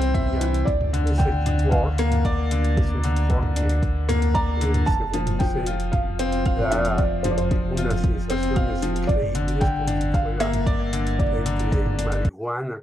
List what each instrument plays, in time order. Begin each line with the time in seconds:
Already playing: analog synth bass C2, upright piano E3 C4 E4 E5
0.02 closed hi-hat
0.14 upright piano E5, kick, closed hi-hat, mid tom
0.41 upright piano E3, closed hi-hat
0.54 closed hi-hat
0.65 analog synth bass D2, felt piano D5, kick, closed hi-hat
0.81 mid tom
0.93 upright piano D3, closed hi-hat
1.07 closed hi-hat
1.18 upright piano D3, felt piano G5, kick, closed hi-hat
1.46 upright piano D4, closed hi-hat, mid tom
1.59 closed hi-hat
1.71 felt piano F5, kick, closed hi-hat
1.98 upright piano A#3, closed hi-hat
2.12 closed hi-hat, mid tom
2.25 upright piano D5, kick, closed hi-hat
2.51 upright piano D3, closed hi-hat
2.64 closed hi-hat
2.77 kick, closed hi-hat, mid tom
3.04 upright piano D3, closed hi-hat
3.16 closed hi-hat
3.30 upright piano D3, kick, closed hi-hat
3.43 mid tom
3.56 upright piano D4, closed hi-hat
3.69 closed hi-hat
3.82 kick, closed hi-hat
4.09 upright piano A#3, closed hi-hat, mid tom
4.22 closed hi-hat
4.34 upright piano D5, felt piano A#5, kick, closed hi-hat
4.61 upright piano D3, closed hi-hat
4.74 closed hi-hat, mid tom
4.86 analog synth bass F1, felt piano A5, kick, closed hi-hat
5.14 upright piano F3, closed hi-hat
5.27 closed hi-hat, mid tom
5.39 upright piano F3, felt piano G5, kick, closed hi-hat
5.66 upright piano F4, closed hi-hat
5.80 closed hi-hat
5.92 felt piano F5, kick, closed hi-hat, mid tom
6.19 upright piano C4, closed hi-hat
6.32 closed hi-hat
6.46 upright piano F5, kick, closed hi-hat
6.59 mid tom
6.71 upright piano F3, felt piano E5, closed hi-hat
6.85 closed hi-hat
6.97 felt piano D5, kick, closed hi-hat
7.23 upright piano F3, felt piano C5, closed hi-hat, mid tom
7.30 felt piano D5
7.37 felt piano C5, closed hi-hat
7.51 upright piano F3, kick, closed hi-hat
7.77 upright piano F4, closed hi-hat
7.90 closed hi-hat, mid tom
8.04 kick, closed hi-hat
8.30 upright piano C4, closed hi-hat
8.43 closed hi-hat
8.56 upright piano F5, kick, closed hi-hat, mid tom
8.82 upright piano F3, closed hi-hat
8.96 closed hi-hat
9.07 analog synth bass G1, felt piano D5, kick, closed hi-hat
9.22 mid tom
9.35 upright piano D3, closed hi-hat
9.48 closed hi-hat
9.61 upright piano D3, felt piano G5, kick, closed hi-hat
9.88 upright piano D4, closed hi-hat, mid tom
10.01 closed hi-hat
10.14 felt piano F5, kick, closed hi-hat
10.40 upright piano A#3, felt piano E5, closed hi-hat
10.53 closed hi-hat, mid tom
10.66 upright piano D5, kick, closed hi-hat
10.93 upright piano D3, closed hi-hat
11.07 closed hi-hat
11.19 felt piano D5, kick, closed hi-hat, mid tom
11.46 upright piano D3, closed hi-hat
11.59 closed hi-hat
11.72 upright piano D3, kick, closed hi-hat
11.86 mid tom
11.99 upright piano D4, closed hi-hat
12.12 closed hi-hat
12.25 kick, closed hi-hat